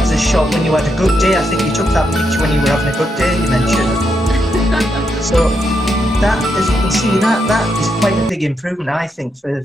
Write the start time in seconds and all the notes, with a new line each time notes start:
Already playing: F#1 F#3 D4 F#4 A4 D5 F#5 D6
0.00 A3 D4 F#4
0.24 B1 A3 D4 F#4, kick, ride
0.52 F#4, snare, ride, tambourine
0.79 G#1 A3 B4, ride
1.04 A1 A2 E3 A3 E5 G#5, kick, ride
1.08 C#4 G#4 E6
1.32 C#4, ride
1.59 A3, snare, ride, tambourine
1.86 E2 G#4, kick, ride
2.12 E3 A3 C#4 G#4 F#6, ride
2.39 A1 A3 C#4 G#4, kick, ride
2.66 G#4, snare, ride, tambourine
2.94 A3, ride
3.18 A1 A2 E3 A3 G#5, ride
3.22 C#4 G#4 E6
3.46 C#4, ride
3.73 A3 C#6, snare, ride, tambourine
4.00 E2 G#4 A4, ride
4.26 E3 A3 C#4 G#4, kick, ride
4.52 A1 A3 C#4 G#4, kick, ride
4.80 G#4, snare, ride, tambourine
5.07 A1 A3, ride
5.32 B1 B2 F#3 A3 F#5 B5 D6, kick, ride
5.36 D4 F#4 D6
5.61 D4, ride
5.88 A3, snare, ride, tambourine
6.14 F#1 F#4, kick, ride
6.40 F#3 A3 D4, ride
6.44 F#4 E6
6.67 B1 A3 D4 F#4, kick, ride
6.94 F#4 B4, snare, ride, tambourine
7.21 A3 D6, ride
7.47 A1 A2 E3 A3 E5 G#5 C#6, ride
7.52 C#4 G#4
7.76 C#4, ride
8.01 A3 C#5, snare, ride, tambourine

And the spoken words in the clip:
was a shot when you had a good day. I think you took that picture when you were having a good day, you mentioned. so that, as you can see, that that is quite a big improvement, I think, for,